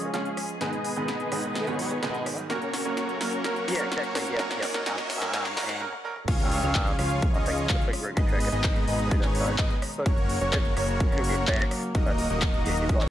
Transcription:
Already playing: F3 G#3 C#4 F4 G#4 C#5 D#5, riser
0.02 closed hi-hat
0.13 F3 G#3 C#4 F4 G#4 C#5 F5, snare, closed hi-hat
0.25 closed hi-hat
0.37 cross-stick, open hi-hat
0.49 closed hi-hat
0.60 G#2 D#3 G#3 B3 D#4 G#4 B4 D#5, snare, closed hi-hat
0.73 closed hi-hat
0.85 open hi-hat
0.96 G#2 D#3 G#3 B3 D#4 G#4 B4 D#5, closed hi-hat
1.08 snare, closed hi-hat
1.20 closed hi-hat
1.31 G#2 D#3 G#3 B3 D#4 G#4 B4 D#5, cross-stick, open hi-hat
1.44 closed hi-hat
1.55 snare, closed hi-hat
1.67 G#2 D#3 G#3 B3 D#4 G#4 B4 C#5, closed hi-hat
1.79 open hi-hat
1.91 closed hi-hat
2.02 G#2 D#3 G#3 B3 D#4 G#4 B4 D#5, snare, closed hi-hat
2.14 closed hi-hat
2.26 cross-stick, open hi-hat
2.38 closed hi-hat
2.49 F#3 A#3 C#4 F#4 A#4 C#5, snare, closed hi-hat
2.62 closed hi-hat
2.73 snare, open hi-hat
2.85 F#3 A#3 C#4 F#4 A#4 C#5, closed hi-hat
2.97 snare, closed hi-hat
3.09 closed hi-hat
3.20 F#3 A#3 C#4 F#4 A#4 C#5, snare, open hi-hat
3.33 closed hi-hat
3.44 F#3 A#3 C#4 F#4 A#4 C#5, snare, closed hi-hat
3.56 closed hi-hat
3.68 snare, open hi-hat
3.79 F#3 A#3 C#4 F#4 A#4 C#5
3.92 snare, closed hi-hat
4.03 closed hi-hat
4.15 F#3 A#3 C#4 F#4 A#4 C#5, snare, open hi-hat
4.27 closed hi-hat
4.38 F#3 A#3 C#4 D#4 F#4 A#4 C#5, snare, closed hi-hat
4.51 snare, closed hi-hat
4.63 snare, open hi-hat
4.74 F#3 A#3 C#4 F#4 A#4 C#5, snare, closed hi-hat
4.86 F#3 A#3 C#4 F#4 A#4 C#5, snare, closed hi-hat
4.98 snare, closed hi-hat
5.10 snare, open hi-hat
5.21 F#3 A#3 C#4 F#4 A#4 C#5, snare
5.33 F#3 A#3 C#4 F#4 A#4 C#5, snare, closed hi-hat
5.45 snare, closed hi-hat
5.56 F#3 A#3 C#4 F#4 A#4 C#5, snare, open hi-hat
5.69 snare, closed hi-hat
5.80 F#3 A#3 C#4 A#4, high tom
5.92 high tom
6.04 F#3 A#3 C#4 A#4
6.16 mid tom
6.28 C#2 C#3 F3 G#3 C#4 F4 G#4 C#5 F5, kick, closed hi-hat, crash, impact
6.40 closed hi-hat
6.51 open hi-hat
6.63 C#2 C#4 F4 G#4 C#5 F5, closed hi-hat
6.75 kick, clap, closed hi-hat
6.87 closed hi-hat
6.99 C#2 C#4 F4 G#4 C#5 F5, cross-stick, open hi-hat
7.10 closed hi-hat
7.22 kick, closed hi-hat
7.34 C#2 C#4 F4 G#4 C#5 D#5, closed hi-hat
7.46 open hi-hat
7.58 closed hi-hat
7.69 C#2 C#4 F4 G#4 C#5 F5, kick, clap, closed hi-hat
7.81 closed hi-hat
7.93 cross-stick, open hi-hat
8.05 closed hi-hat
8.17 G#1 B2 D#3 G#3 B3 D#4 G#4 B4 D#5, kick, closed hi-hat
8.29 closed hi-hat
8.40 open hi-hat
8.52 G#1 B3 D#4 G#4 B4 D#5, closed hi-hat
8.64 kick, clap, closed hi-hat
8.76 closed hi-hat
8.88 G#1 B3 D#4 G#4 B4 D#5, open hi-hat
8.99 closed hi-hat
9.11 kick, closed hi-hat
9.23 G#1 B3 D#4 G#4 B4 C#5, clap, closed hi-hat
9.35 open hi-hat
9.47 closed hi-hat
9.58 B3 D#4 G#4 B4 D#5, kick, clap, closed hi-hat
9.70 closed hi-hat
9.82 cross-stick, open hi-hat
9.94 closed hi-hat
10.06 F#1 C#3 F#3 A#3 C#4 F#4 A#4 C#5, kick, closed hi-hat
10.18 closed hi-hat
10.29 open hi-hat
10.41 F#1 A#3 C#4 F#4 A#4 C#5, closed hi-hat
10.53 kick, clap, closed hi-hat
10.65 closed hi-hat
10.77 F#1 A#3 C#4 F#4 A#4 C#5, cross-stick, open hi-hat
10.89 closed hi-hat
11.00 kick, closed hi-hat
11.12 F#1 A#3 C#4 F#4 A#4 C#5, closed hi-hat
11.24 open hi-hat
11.36 closed hi-hat
11.47 A#3 C#4 F#4 A#4 C#5, kick, clap, closed hi-hat
11.59 closed hi-hat
11.71 cross-stick, open hi-hat
11.83 closed hi-hat
11.95 D#1 D#3 A#3 D#4 F#4 A#4 D#5, kick, closed hi-hat
12.07 closed hi-hat
12.18 open hi-hat
12.30 D#1 A#3 D#4 F#4 A#4 D#5, closed hi-hat
12.42 kick, clap, closed hi-hat
12.54 closed hi-hat
12.66 D#1 A#3 D#4 F#4 A#4 D#5, open hi-hat
12.77 closed hi-hat
12.89 kick, closed hi-hat
13.01 D#1 A#3 D#4 F#4 A#4 C#5, clap, closed hi-hat

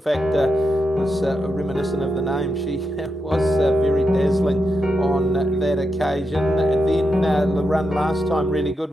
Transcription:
0.14 D#2
0.96 F#3
1.75 F4 G#4
3.31 D#2
4.07 F#3
4.82 F#4 A#4
6.34 D#2
7.12 F#3
7.91 F#4 A#4

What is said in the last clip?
fact, uh, was uh, reminiscent of the name. She was uh, very dazzling on that occasion. Then uh, the run last time really good